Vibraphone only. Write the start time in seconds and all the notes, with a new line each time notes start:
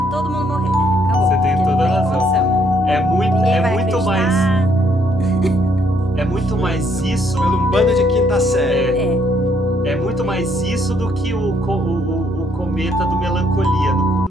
Already playing: B5
0.67 B5
0.74 A5
1.14 F#5
1.82 F#5
1.88 E5
2.14 A5
2.20 F#5
3.32 E5
3.38 F#5
3.46 E5
7.37 B5
7.73 B4
12.92 A5
13.65 B5